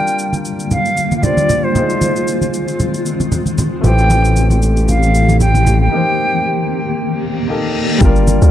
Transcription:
Already playing: D3 G3 A#3 D4 F4 A#4 G5
0.07 shaker
0.19 shaker
0.33 high conga, shaker
0.45 shaker
0.60 shaker
0.71 F5, low conga, shaker
0.85 shaker
0.97 shaker
1.11 high conga, shaker
1.17 F5
1.22 G3 D4 F4 C5 D5, low conga, shaker
1.37 high conga, shaker
1.49 low conga, shaker
1.64 C5
1.72 D#3 G3 G#3 C4 D#4, low conga, shaker
1.76 G#3 F4 C5
1.90 shaker
2.01 high conga, shaker
2.16 shaker
2.28 shaker
2.41 high conga, shaker
2.54 shaker
2.68 shaker
2.80 low conga, shaker
2.94 shaker
3.06 shaker
3.20 high conga, shaker
3.32 low conga, shaker
3.46 high conga, shaker
3.58 low conga, shaker
3.81 A1 E3 A3 G4 G5, low conga, shaker
3.85 G4 C5
3.98 shaker
4.10 high conga, shaker
4.25 shaker
4.36 shaker
4.50 high conga, shaker
4.62 shaker
4.77 shaker
4.88 F5, low conga, shaker
5.03 shaker
5.15 shaker
5.29 high conga, shaker
5.40 G5, low conga, shaker
5.54 high conga, shaker
5.67 low conga, shaker
5.81 G5
5.89 D#3 A#3 D#4
5.94 G4 C5
6.97 reverse cymbal
7.48 A#3 D#4 G4 A4
7.98 G1 G3 A#3 D4, kick, low conga, shaker
8.03 F4 A#4
8.16 shaker
8.27 high conga, shaker
8.42 D2, shaker

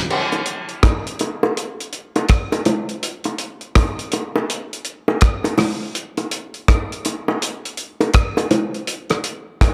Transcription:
0.10 crash
0.32 closed hi-hat, high bongo
0.46 closed hi-hat
0.69 closed hi-hat
0.83 kick, cross-stick, closed hi-hat, high bongo
1.07 closed hi-hat
1.19 closed hi-hat, high bongo
1.43 high bongo
1.57 closed hi-hat
1.80 closed hi-hat
1.93 closed hi-hat
2.16 closed hi-hat, high bongo
2.29 kick, cross-stick, closed hi-hat
2.52 closed hi-hat, high bongo
2.65 closed hi-hat, low bongo
2.89 closed hi-hat
3.03 closed hi-hat
3.24 closed hi-hat, high bongo
3.38 closed hi-hat
3.61 closed hi-hat
3.75 kick, cross-stick, closed hi-hat, high bongo
3.99 closed hi-hat
4.12 closed hi-hat, high bongo
4.36 high bongo
4.50 closed hi-hat
4.73 closed hi-hat
4.85 closed hi-hat
5.08 high bongo
5.21 kick, cross-stick, closed hi-hat
5.44 closed hi-hat, high bongo
5.58 cross-stick, open hi-hat, low bongo
5.95 closed hi-hat
6.17 closed hi-hat, high bongo
6.31 closed hi-hat
6.54 closed hi-hat
6.68 kick, cross-stick, closed hi-hat, high bongo
6.92 closed hi-hat
7.05 closed hi-hat, high bongo
7.28 high bongo
7.42 closed hi-hat
7.65 closed hi-hat
7.77 closed hi-hat
8.01 closed hi-hat, high bongo
8.14 kick, cross-stick, closed hi-hat
8.37 closed hi-hat, high bongo
8.51 closed hi-hat, low bongo
8.74 closed hi-hat
8.87 closed hi-hat
9.10 cross-stick, closed hi-hat, high bongo
9.24 closed hi-hat
9.61 kick, cross-stick, closed hi-hat, high bongo

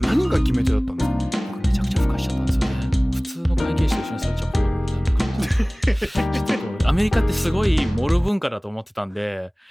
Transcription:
Already playing: C2 F3 D4 D#4 A#4
0.03 D4, snare, closed hi-hat
0.23 D#4, closed hi-hat
0.34 C4, kick, closed hi-hat
0.54 closed hi-hat
0.67 kick, closed hi-hat
0.87 muted fretless electric bass stroke
0.98 C2 F3 A#3 D4 D#4 F4, closed hi-hat
1.20 closed hi-hat
1.32 G3, snare, closed hi-hat
1.60 G#3, kick
1.64 B1 G3, closed hi-hat
1.84 closed hi-hat
1.93 F3 C4 D4, kick, closed hi-hat
1.97 C2 A#3 D#4 A#4
2.30 C4, closed hi-hat
2.47 kick, closed hi-hat
2.61 snare, closed hi-hat
2.82 closed hi-hat
2.93 C2, kick, closed hi-hat
3.13 closed hi-hat
3.25 closed hi-hat
3.45 muted fretless electric bass stroke, kick
3.57 D#2 F3 D4 D#4 A#4, closed hi-hat
3.78 kick, closed hi-hat
3.90 G5, snare, closed hi-hat
4.22 E1 D#5, closed hi-hat
4.42 closed hi-hat
4.54 F1 A#3 D#4 G4 G#4, kick, closed hi-hat
4.88 closed hi-hat
5.05 kick, closed hi-hat
5.19 C2, snare, closed hi-hat
5.40 closed hi-hat
5.51 kick, closed hi-hat
5.70 closed hi-hat
5.83 kick, closed hi-hat
6.04 muted fretless electric bass stroke
6.15 D2 G3 A#3 D#4 G4, closed hi-hat
6.35 closed hi-hat
6.48 snare, closed hi-hat
6.80 E1, kick, closed hi-hat
7.00 closed hi-hat
7.12 F1 A#3 D#4 G4, kick, closed hi-hat
7.21 G#4
7.32 closed hi-hat
7.46 closed hi-hat
7.63 kick, closed hi-hat
7.77 snare, closed hi-hat
7.98 closed hi-hat
8.09 F1, kick, closed hi-hat

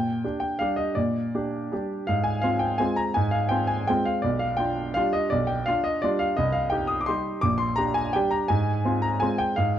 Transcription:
Already playing: A#2 G5
0.24 D4 G4
0.40 G5
0.59 G3 D4 G4 F5
0.76 D#5
0.95 A#2 D5
1.35 D4 G4
1.72 G3 D4 G4
2.07 G#2 F5
2.24 G#5
2.42 C4 F4 F5
2.59 G5
2.78 G#3 C4 F4 G#5
2.96 A#5
3.14 G#2 G#5
3.31 F5
3.49 C4 F4 G5
3.67 G#5
3.87 G#3 C4 F4 G5
4.05 F5
4.22 B1 D5
4.39 F5
4.57 D4 F4 G5
4.94 G3 D4 F4 F5
5.13 D#5
5.30 B1 D5
5.47 G5
5.66 D4 F4 F5
5.84 D#5
6.02 G3 D4 F4 D5
6.19 F5
6.37 C2 D#5
6.52 F5
6.70 D#4 G4 G5
6.87 D#6
7.01 D6
7.06 G3 D#4 G4 C6
7.41 A#1 D6
7.58 C6
7.76 D4 G4 A#5
7.94 G#5
8.13 G3 D4 G4 G5
8.31 A#5
8.48 G#2 G#5
8.85 C4 F4
9.02 A#5
9.20 G#3 C4 F4 G#5
9.38 G5
9.56 G#2 F5

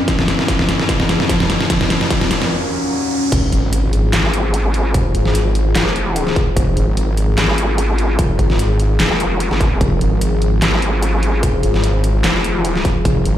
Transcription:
Already playing: F3 C#4, riser
0.08 C#2 G#2 F3, kick, snare, closed hi-hat
0.19 F2, snare
0.28 F2, snare, closed hi-hat
0.39 F2, snare
0.48 F3, kick, snare, closed hi-hat
0.59 F2, snare
0.69 F2, snare, closed hi-hat
0.80 F2, snare
0.89 F3, kick, snare, closed hi-hat
1.00 F2, snare
1.09 F2, snare, closed hi-hat
1.20 F2, snare
1.29 F3, kick, snare, closed hi-hat
1.40 F2, snare
1.50 F2, snare, closed hi-hat
1.61 F2, snare
1.70 D#2 A#2 F3 F#3, kick, snare, closed hi-hat
1.81 F2, snare
1.90 F3, snare, closed hi-hat
2.01 F2, snare
2.10 F3, kick, snare, closed hi-hat
2.21 F2, snare
2.31 F3, snare, closed hi-hat
2.42 F2, snare
3.32 F1 F3 F4 G#4 C5, kick, closed hi-hat, crash, impact
3.52 G#1, closed hi-hat
3.73 closed hi-hat
3.93 closed hi-hat
4.13 G#1, snare, clap, closed hi-hat
4.34 closed hi-hat
4.54 closed hi-hat
4.74 closed hi-hat
4.94 F1, kick, closed hi-hat
5.15 G#1, closed hi-hat
5.25 snare
5.35 closed hi-hat
5.55 closed hi-hat
5.75 F1, snare, clap, closed hi-hat
5.96 closed hi-hat
6.16 closed hi-hat
6.27 snare
6.36 kick, closed hi-hat
6.57 F1 A#4, kick, closed hi-hat
6.77 G#1, closed hi-hat
6.97 closed hi-hat
7.17 closed hi-hat
7.38 G#1, snare, clap, closed hi-hat
7.58 closed hi-hat
7.78 closed hi-hat
7.98 closed hi-hat
8.19 F1, kick, closed hi-hat
8.39 G#1, kick, closed hi-hat
8.50 snare
8.59 closed hi-hat
8.80 closed hi-hat
9.00 F1, snare, clap, closed hi-hat
9.11 F1
9.20 closed hi-hat
9.40 closed hi-hat
9.51 G#1, snare
9.61 kick, closed hi-hat
9.81 F1 C5, kick, closed hi-hat
10.01 G#1, closed hi-hat
10.21 closed hi-hat
10.42 closed hi-hat
10.62 G#1, snare, clap, closed hi-hat
10.82 closed hi-hat
11.03 closed hi-hat
11.23 closed hi-hat
11.43 F1, kick, closed hi-hat
11.63 G#1, closed hi-hat
11.74 snare
11.84 closed hi-hat
12.04 closed hi-hat
12.24 F1, snare, clap, closed hi-hat
12.44 closed hi-hat
12.65 closed hi-hat
12.76 snare
12.85 kick, closed hi-hat
13.05 F1 D#5, kick, closed hi-hat
13.25 G#1, closed hi-hat

